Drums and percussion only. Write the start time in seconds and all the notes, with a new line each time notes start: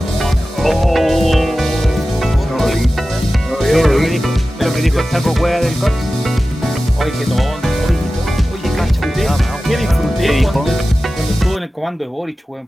0.08 open hi-hat
0.32 kick
0.58 open hi-hat, high conga
0.83 kick
1.09 open hi-hat
1.21 high conga
1.33 kick
1.59 open hi-hat
1.84 kick
1.97 high conga
2.09 open hi-hat
2.34 kick
2.59 open hi-hat, high conga
2.84 kick
3.10 open hi-hat
3.22 high conga
3.35 kick
3.60 open hi-hat
3.85 kick
3.98 high conga
4.11 open hi-hat
4.36 kick, snare
4.61 snare, open hi-hat, high conga
4.86 kick
5.11 open hi-hat, low conga
5.25 high conga
5.36 kick, snare
5.62 open hi-hat, low conga
5.87 kick
6.01 high conga
6.13 open hi-hat
6.37 kick, snare
6.51 low conga
6.62 open hi-hat, high conga
6.88 kick
7.13 snare, open hi-hat
7.27 high conga
7.38 kick, snare
7.63 open hi-hat, low conga
7.89 kick
8.01 high conga
8.14 open hi-hat
8.38 kick, snare
8.64 snare, open hi-hat, high conga
8.90 kick
9.14 open hi-hat, low conga
9.29 high conga
9.40 kick, snare
9.65 open hi-hat, low conga
9.90 kick
10.03 high conga
10.16 open hi-hat
10.40 kick, snare
10.54 low conga
10.66 open hi-hat, high conga
10.91 kick
11.16 snare, open hi-hat
11.30 high conga
11.42 kick, snare